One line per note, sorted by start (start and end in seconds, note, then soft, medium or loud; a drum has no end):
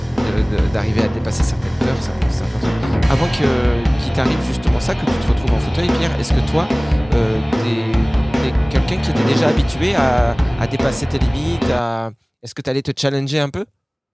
0.00 0.17 E1 medium
0.17 0.37 E1 medium
0.17 snare loud
0.17 open hi-hat medium
0.38 0.58 E1 medium
0.38 kick medium
0.38 open hi-hat medium
0.58 0.78 E1 medium
0.58 kick loud
0.58 open hi-hat medium
0.79 0.99 E1 medium
0.79 open hi-hat medium
0.99 1.19 E1 medium
0.99 snare loud
0.99 open hi-hat medium
1.19 1.39 E1 medium
1.19 open hi-hat medium
1.40 1.60 E1 medium
1.40 kick loud
1.40 open hi-hat medium
1.62 1.81 E1 medium
1.62 open hi-hat medium
1.81 2.02 E1 medium
1.81 snare loud
1.81 open hi-hat medium
2.02 2.21 E1 medium
2.02 open hi-hat medium
2.22 2.42 E1 medium
2.22 kick loud
2.22 open hi-hat medium
2.43 2.63 B1 medium
2.43 open hi-hat medium
2.63 2.82 A1 medium
2.63 snare medium
2.83 3.02 D2 medium
2.83 mid tom medium
2.93 floor tom medium
3.02 3.34 E1 loud
3.02 kick loud
3.02 crash loud
3.02 crash medium
3.44 3.76 E1 medium
3.44 snare loud
3.44 crash medium
3.65 kick medium
3.85 4.01 D2 medium
3.85 kick loud
3.85 crash medium
4.06 4.21 E1 medium
4.25 4.57 B1 medium
4.25 snare loud
4.25 crash medium
4.67 4.98 E1 loud
4.67 kick loud
4.67 crash medium
5.07 5.39 E1 medium
5.07 snare loud
5.07 crash medium
5.17 snare soft
5.28 kick medium
5.47 5.64 D2 loud
5.47 kick loud
5.47 crash medium
5.70 5.85 E1 medium
5.89 6.20 C#2 medium
5.89 snare loud
5.89 crash medium
6.30 6.61 D2 medium
6.30 kick loud
6.30 crash medium
6.70 7.03 D2 medium
6.70 snare loud
6.70 crash medium
6.91 kick medium
7.12 7.28 B1 medium
7.12 kick loud
7.12 crash medium
7.35 7.49 D2 medium
7.53 7.86 A2 medium
7.53 snare loud
7.53 crash medium
7.93 8.25 D2 loud
7.93 kick loud
7.93 crash medium
8.14 kick medium
8.34 8.67 D2 medium
8.34 snare loud
8.34 crash medium
8.55 kick medium
8.75 8.91 B1 medium
8.75 kick loud
8.75 crash medium
8.97 9.12 D2 medium
9.15 9.48 A2 medium
9.15 snare medium
9.25 snare medium
9.36 snare medium
9.46 snare loud
9.57 9.70 E1 medium
9.57 kick loud
9.57 crash medium
9.78 9.91 E1 medium
9.98 10.11 E1 medium
9.98 snare medium
9.98 crash medium
10.18 10.31 E1 medium
10.18 kick medium
10.39 10.64 E1 medium
10.39 kick loud
10.39 crash medium
10.79 10.93 E1 medium
10.79 snare loud
10.79 crash medium
11.02 11.14 E1 medium
11.21 11.34 E1 loud
11.21 kick loud
11.21 crash medium
11.43 11.56 E1 medium
11.62 11.76 E1 medium
11.62 snare loud
11.62 crash medium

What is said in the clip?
d'arriver à dépasser certaines peurs, certains, trucs. Avant qu'il t'arrive justement ça, que tu te retrouves en fauteuil, Pierre, est-ce que toi, euh, es, quelqu'un qui était déjà habitué à, à dépasser tes limites. Est-ce que tu allais te challenger un peu?